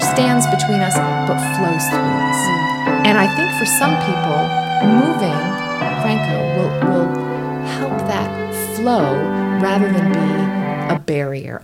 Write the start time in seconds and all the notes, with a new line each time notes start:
0.02 D2 F#5
0.95 D3 C4 D4 A4
1.42 A5
1.90 C4 D4 A4 B5
2.87 D3 C4 D4 A4 A5
3.82 E2 G5
4.81 D3 B3 D4 G4
5.32 D5
5.81 D2 E5
6.30 C5
6.81 D3 C4 D4 F#4 B4
7.35 A4
7.89 G2 A4
8.99 G3 B3 D4 G4
10.09 B3 D4 G4
10.61 D3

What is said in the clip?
stands between us, but flows through us. Mm. And I think for some people, moving Franco will will help that flow rather than be a barrier.